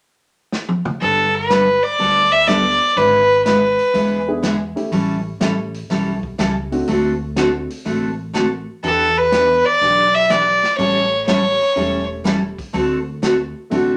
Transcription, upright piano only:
2.47 B3 D4 G4 A4
4.27 B3 D4 E4 G#4
4.76 A3 C#4 E4 G4
5.40 A3 C#4 E4 G4
6.71 A3 C4 D4 F#4
7.36 A3 C4 D4 F#4
9.31 B3 D4 E4 G4
11.75 A3 C#4 E4 G4
13.70 A3 C4 D4 F#4

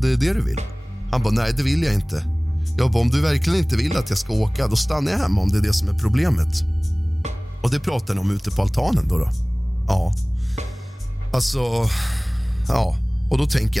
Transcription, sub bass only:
Already playing: A#1
1.00 F1
1.64 D#2
1.82 F1
2.24 D#2
4.32 A#1
4.74 A#1
5.16 D#2
5.58 D#2
8.49 A#1
8.90 A#1
10.99 F1
11.41 F1
11.83 A#1
12.24 A#1

